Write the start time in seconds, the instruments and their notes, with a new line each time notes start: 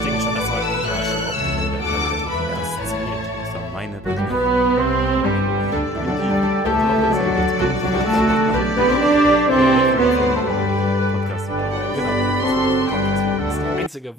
Already playing: double bass section A1, cello section A2, violin section F#4 F#5 D6, viola section D5
0.17 violin section A4 A5
0.39 double bass section A1, cello section A2, violin section F#4 F#5, viola section B4
0.63 violin section A4 A5 E6
0.86 double bass section A1, cello section A2, viola section A4, violin section C#5 E5 F#6
1.11 violin section A4 C#5
1.33 double bass section C#2, cello section C#2, viola section A4, violin section C#5 E5 E6
1.58 violin section A4 C#5 E6
1.82 cello section D2, double bass section D2, violin section F#4 F#5 D6
2.07 violin section A4 A5
2.29 double bass section E1, cello section E2, violin section B4 E5 B5, viola section B4
2.54 violin section G#4 G#5
2.79 double bass section A1, cello section A2, violin section E4 C#5 A5, viola section C#5
3.06 violin section A4 E5
3.31 double bass section A1, cello section A2, violin section E4 C#5
3.57 violin section A4 E5
4.05 double bass section F#1, bassoon F#2, french horn section F#3, cello section F#3, viola section F#3, clarinet F#4, oboe F#4, violin section F#4, flute section F#5
4.17 double bass section G1, bassoon G2, french horn section G3, viola section G3, violin section G3, cello section G3, oboe G4, clarinet G4, flute section G5
4.29 double bass section B1, bassoon B2, french horn section B3, violin section B3, viola section B3, cello section B3, oboe B3, clarinet B4, flute section B5
4.76 double bass section C2, bassoon C3, violin section C4, oboe C4, viola section C4, cello section C4, french horn section C4, clarinet C5, flute section C6
5.24 double bass section G1, bassoon G2, french horn section G3, violin section G3, viola section G3, cello section G3, clarinet G4, oboe G4, flute section G5
5.72 double bass section D2, bassoon D3, viola section D4, oboe A4, violin section A4 D5
5.94 double bass section D2, french horn section E3, cello section E3, viola section D4, violin section D4, clarinet E4, flute section E5
6.06 double bass section D2, french horn section F#3, cello section F#3, viola section D4, clarinet F#4, violin section A4, flute section F#5
6.18 french horn section G3, cello section G3, clarinet G4, flute section G5
6.30 double bass section D2, violin section D4, viola section D4
6.42 double bass section D2, viola section D4, violin section A4
6.65 double bass section C#2, bassoon E3, cello section A3, french horn section A3, viola section G4, oboe G4, clarinet A4, violin section A4 E5, flute section A5
6.89 double bass section C#2, violin section E4, viola section G4
7.01 double bass section C#2, viola section G4, violin section A4
7.12 bassoon D3, cello section F#3, french horn section F#3, clarinet F#4, oboe A4, violin section D5, flute section F#5
7.24 double bass section D2, violin section D4, viola section F#4
7.36 double bass section D2, viola section F#4, violin section A4
7.59 double bass section C2, bassoon D3, oboe F#4, viola section F#4, violin section A4
7.82 double bass section C2, french horn section F#3, cello section F#3, violin section D4, clarinet F#4, viola section F#4, flute section F#5
7.94 double bass section C2, french horn section G3, cello section G3, viola section F#4, clarinet G4, violin section A4, flute section G5
8.05 cello section A3, french horn section A3, clarinet A4, flute section A5
8.18 double bass section C2, violin section D4, viola section F#4
8.29 double bass section C2, viola section F#4, violin section A4
8.53 double bass section B1, viola section G4, oboe G4, violin section B4 D5
8.77 double bass section B1, french horn section B3, cello section B3, violin section D4, viola section G4, clarinet B4, flute section B5
8.88 double bass section B1, french horn section C4, cello section C4, viola section G4, violin section B4, clarinet C5, flute section C6
9.01 french horn section D4, cello section D4, clarinet D5, flute section D6
9.13 double bass section B1, violin section D4, viola section G4
9.25 double bass section B1, viola section G4, violin section B4
9.49 double bass section C2, bassoon E3, french horn section C4, cello section C4, viola section G4, violin section A4 E5, oboe A4, clarinet C5, flute section C6
9.98 double bass section D2, bassoon F#3, cello section B3, french horn section B3, viola section F#4, clarinet B4, oboe C5, violin section C5 D5, flute section B5
10.35 cello section A3, french horn section A3, clarinet A4, flute section A5
10.47 double bass section G2, bassoon D3, cello section G3, french horn section G3, viola section G4, clarinet G4, violin section B4 D5, oboe B4, flute section G5
10.98 viola section B4
11.23 viola section A4
11.48 double bass section G1, cello section G2, bassoon D3, viola section D4 B4, clarinet D4, oboe D5, violin section G5, flute section G5
11.60 viola section G4 D5, violin section D5
11.72 french horn section F#3, viola section D4 B4, violin section F#5 G5
11.84 french horn section G3, viola section G4 D5, violin section D5 G5
11.95 double bass section G1, cello section G2, bassoon D3, french horn section B3, viola section D4 B4, clarinet D4, oboe D5, violin section G5 B5, flute section G5
12.08 viola section G4 D5, violin section D5
12.20 viola section D4 B4, violin section G5
12.32 viola section G4 D5, violin section D5
12.43 double bass section F#1, cello section F#2, bassoon D3, french horn section C4, clarinet D4, viola section F#4 A4, violin section C5 C6, oboe D5, flute section A5
12.55 viola section F#4 A4, violin section D5
12.67 viola section F#4 A4, violin section C5
12.79 viola section F#4 A4, violin section D5
12.90 double bass section G1, cello section G2, bassoon D3, french horn section G3, clarinet D4, viola section D4 B4, oboe B4, violin section G5, flute section G5
13.03 viola section G4 D5, violin section D5
13.14 viola section D4 B4, violin section G5
13.26 viola section G4 D5, violin section D5
13.38 double bass section D2, cello section D3, bassoon D3, clarinet D4, viola section D4 A4, oboe A4, flute section F#5, violin section F#5
13.50 viola section F#4, violin section D5
13.62 french horn section E3, viola section D4 A4, violin section E5 F#5
13.74 french horn section F#3, viola section F#4, violin section D5 F#5